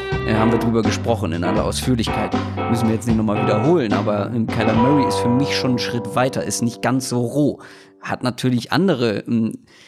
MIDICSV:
0, 0, Header, 1, 6, 480
1, 0, Start_track
1, 0, Tempo, 729927
1, 1030, Time_signature, 4, 2, 24, 8
1, 1525, Tempo, 790514
1, 2485, Tempo, 859599
1, 5814, End_track
2, 0, Start_track
2, 0, Title_t, "Lead electric guitar"
2, 0, Program_c, 0, 29
2, 0, Note_on_c, 0, 67, 72
2, 374, Note_off_c, 0, 67, 0
2, 5814, End_track
3, 0, Start_track
3, 0, Title_t, "Clean electric guitar"
3, 0, Program_c, 1, 27
3, 234, Note_on_c, 1, 64, 89
3, 237, Note_on_c, 1, 58, 89
3, 239, Note_on_c, 1, 55, 77
3, 242, Note_on_c, 1, 48, 73
3, 419, Note_off_c, 1, 64, 0
3, 421, Note_off_c, 1, 55, 0
3, 421, Note_off_c, 1, 58, 0
3, 423, Note_off_c, 1, 48, 0
3, 950, Note_on_c, 1, 64, 78
3, 953, Note_on_c, 1, 58, 67
3, 955, Note_on_c, 1, 55, 63
3, 958, Note_on_c, 1, 48, 61
3, 1029, Note_off_c, 1, 64, 0
3, 1031, Note_off_c, 1, 58, 0
3, 1032, Note_off_c, 1, 55, 0
3, 1033, Note_off_c, 1, 48, 0
3, 1360, Note_on_c, 1, 50, 82
3, 1364, Note_on_c, 1, 57, 74
3, 1368, Note_on_c, 1, 60, 83
3, 1370, Note_on_c, 1, 66, 88
3, 1466, Note_off_c, 1, 50, 0
3, 1468, Note_off_c, 1, 57, 0
3, 1470, Note_off_c, 1, 60, 0
3, 1471, Note_off_c, 1, 66, 0
3, 1679, Note_on_c, 1, 66, 73
3, 1680, Note_on_c, 1, 60, 75
3, 1683, Note_on_c, 1, 57, 66
3, 1686, Note_on_c, 1, 50, 59
3, 1863, Note_off_c, 1, 66, 0
3, 1864, Note_off_c, 1, 60, 0
3, 1866, Note_off_c, 1, 57, 0
3, 1867, Note_off_c, 1, 50, 0
3, 2153, Note_on_c, 1, 66, 94
3, 2155, Note_on_c, 1, 60, 80
3, 2158, Note_on_c, 1, 57, 80
3, 2161, Note_on_c, 1, 50, 78
3, 2346, Note_off_c, 1, 66, 0
3, 2348, Note_off_c, 1, 60, 0
3, 2349, Note_off_c, 1, 57, 0
3, 2350, Note_off_c, 1, 50, 0
3, 2873, Note_on_c, 1, 66, 73
3, 2876, Note_on_c, 1, 60, 63
3, 2879, Note_on_c, 1, 57, 73
3, 2881, Note_on_c, 1, 50, 57
3, 2944, Note_off_c, 1, 57, 0
3, 2946, Note_on_c, 1, 55, 76
3, 2953, Note_off_c, 1, 60, 0
3, 2953, Note_off_c, 1, 66, 0
3, 2955, Note_on_c, 1, 62, 87
3, 2956, Note_off_c, 1, 50, 0
3, 2962, Note_on_c, 1, 65, 78
3, 2969, Note_on_c, 1, 71, 85
3, 5149, Note_off_c, 1, 55, 0
3, 5158, Note_off_c, 1, 62, 0
3, 5165, Note_off_c, 1, 65, 0
3, 5172, Note_off_c, 1, 71, 0
3, 5814, End_track
4, 0, Start_track
4, 0, Title_t, "Fingered electric bass"
4, 0, Program_c, 2, 33
4, 78, Note_on_c, 2, 36, 85
4, 485, Note_off_c, 2, 36, 0
4, 549, Note_on_c, 2, 43, 85
4, 964, Note_off_c, 2, 43, 0
4, 1030, Note_on_c, 2, 38, 89
4, 1456, Note_off_c, 2, 38, 0
4, 1525, Note_on_c, 2, 43, 78
4, 1932, Note_off_c, 2, 43, 0
4, 1995, Note_on_c, 2, 45, 90
4, 2418, Note_off_c, 2, 45, 0
4, 2486, Note_on_c, 2, 45, 83
4, 2760, Note_off_c, 2, 45, 0
4, 2804, Note_on_c, 2, 30, 82
4, 2936, Note_off_c, 2, 30, 0
4, 2953, Note_on_c, 2, 31, 84
4, 5134, Note_off_c, 2, 31, 0
4, 5814, End_track
5, 0, Start_track
5, 0, Title_t, "Muted clean electric guitar strokes"
5, 77, Note_on_c, 9, 29, 48
5, 142, Note_off_c, 9, 29, 0
5, 710, Note_on_c, 9, 29, 45
5, 776, Note_off_c, 9, 29, 0
5, 1199, Note_on_c, 9, 29, 46
5, 1264, Note_off_c, 9, 29, 0
5, 1523, Note_on_c, 9, 29, 41
5, 1584, Note_off_c, 9, 29, 0
5, 1990, Note_on_c, 9, 29, 45
5, 2050, Note_off_c, 9, 29, 0
5, 2640, Note_on_c, 9, 29, 52
5, 2695, Note_off_c, 9, 29, 0
5, 5814, End_track
6, 0, Start_track
6, 0, Title_t, "Drums"
6, 78, Note_on_c, 9, 42, 74
6, 79, Note_on_c, 9, 36, 99
6, 144, Note_off_c, 9, 42, 0
6, 145, Note_off_c, 9, 36, 0
6, 397, Note_on_c, 9, 42, 47
6, 463, Note_off_c, 9, 42, 0
6, 547, Note_on_c, 9, 42, 84
6, 559, Note_on_c, 9, 38, 99
6, 613, Note_off_c, 9, 42, 0
6, 624, Note_off_c, 9, 38, 0
6, 876, Note_on_c, 9, 42, 55
6, 942, Note_off_c, 9, 42, 0
6, 1027, Note_on_c, 9, 42, 70
6, 1029, Note_on_c, 9, 36, 102
6, 1093, Note_off_c, 9, 42, 0
6, 1095, Note_off_c, 9, 36, 0
6, 1363, Note_on_c, 9, 36, 66
6, 1363, Note_on_c, 9, 42, 53
6, 1375, Note_on_c, 9, 38, 28
6, 1429, Note_off_c, 9, 36, 0
6, 1429, Note_off_c, 9, 42, 0
6, 1441, Note_off_c, 9, 38, 0
6, 1524, Note_on_c, 9, 42, 81
6, 1535, Note_on_c, 9, 38, 97
6, 1585, Note_off_c, 9, 42, 0
6, 1596, Note_off_c, 9, 38, 0
6, 1845, Note_on_c, 9, 42, 55
6, 1856, Note_on_c, 9, 38, 31
6, 1906, Note_off_c, 9, 42, 0
6, 1917, Note_off_c, 9, 38, 0
6, 1995, Note_on_c, 9, 36, 109
6, 1996, Note_on_c, 9, 42, 69
6, 2056, Note_off_c, 9, 36, 0
6, 2057, Note_off_c, 9, 42, 0
6, 2326, Note_on_c, 9, 42, 49
6, 2387, Note_off_c, 9, 42, 0
6, 2484, Note_on_c, 9, 42, 79
6, 2494, Note_on_c, 9, 38, 92
6, 2540, Note_off_c, 9, 42, 0
6, 2550, Note_off_c, 9, 38, 0
6, 2812, Note_on_c, 9, 38, 55
6, 2867, Note_off_c, 9, 38, 0
6, 2914, Note_on_c, 9, 38, 75
6, 2955, Note_on_c, 9, 36, 93
6, 2955, Note_on_c, 9, 55, 80
6, 2970, Note_off_c, 9, 38, 0
6, 3011, Note_off_c, 9, 36, 0
6, 3011, Note_off_c, 9, 55, 0
6, 5814, End_track
0, 0, End_of_file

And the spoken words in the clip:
äh, haben wir drüber gesprochen in aller Ausführlichkeit. Müssen wir jetzt nicht nochmal mhm. wiederholen, aber ähm, Kyler Murray ist für mich schon einen Schritt weiter, ist nicht ganz so roh. Hat natürlich andere ähm,